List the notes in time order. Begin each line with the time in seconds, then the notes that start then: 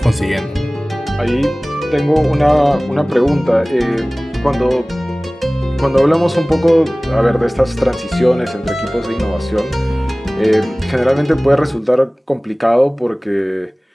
0.01 D2 D3 G#4
0.19 D4 F4 G#4
0.36 D4 F4 G4 G#4
0.55 G#2 D3 G#4
0.74 D4 F4 G#4
0.90 D4 F4 G4 G#4
1.07 G1 G3 G4
1.26 F4 G4 B4
1.43 F4 G4 B4 C5
1.62 D2 D3 D5
1.82 F4 G4 B4
1.98 F4 G4 B4
2.16 C2 C3 C5
2.24 C5
2.33 C4 D#4 G4 C5
2.40 C5
2.49 C5
2.54 C4 D#4 G4 C5
2.66 C5
2.71 G2 G3 C5
2.80 C5
2.91 C4 D#4 G4
3.08 C4 D#4 G4 B4
3.25 F2 F3 A#4
3.45 C4 F4 G#4
3.64 C4 F4 G#4
3.80 C2 C3 G4
3.98 C4 F4 G#4
4.11 F4
4.17 C4 E4 F4 G#4
4.33 A#1 A#3 F4
4.53 F4 G4 A#4 C#5
4.71 F4 G#4 A#4 C#5
4.89 F2 F3 A#4
5.08 F4 A#4 C#5
5.24 F4 A#4 C#5
5.42 C2 C4 C5
5.62 F4 G4 C5
5.77 F4 G4 A#4 C5
5.95 G2 G3 C5
6.12 F4 G4 C5 C#5
6.31 F4 G4 C5
6.49 F2 F3 A#4
6.68 F4 G4 G#4
6.85 F4 G4 G#4
7.03 C2 C3 G4
7.22 G#3 F4 G4
7.39 F4 G4 G#4
7.56 A#1 A#3
7.77 G#4 A#4 C#5
7.93 G#4 A#4 C#5
8.11 F2 F3 F5
8.30 G#4 A#4 C#5
8.46 G#4 A#4 C#5 F5
8.63 G1 G3 E5
8.83 G4 A#4 C#5 F5
9.01 G4 A#4 C#5
9.18 C#2 G3 C5
9.38 G4 A#4 C#5
9.55 G4 A#4 C5 C#5
9.70 C2 C3 A#4
9.89 A#3 C4 E4
10.07 A#3 C4 E4 G#4
10.25 G2 G3 G4
10.44 A#3 C4 E4 F4
10.53 G4
10.62 A#3 C4 E4 A#4
10.78 F2 F3 G#4
10.88 G#4
10.97 C4 F4 G#4
11.02 G#4
11.09 G#4
11.15 C4 F4 G#4
11.25 G#4
11.31 C2 C3 G#4
11.38 G#4
11.52 C4 F4 G#4
11.68 C4 F4 G#4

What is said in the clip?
consiguiendo. Ahí tengo una, pregunta. Eh, cuando, cuando hablamos un poco, a ver, de estas transiciones entre equipos de innovación, eh, generalmente puede resultar complicado porque,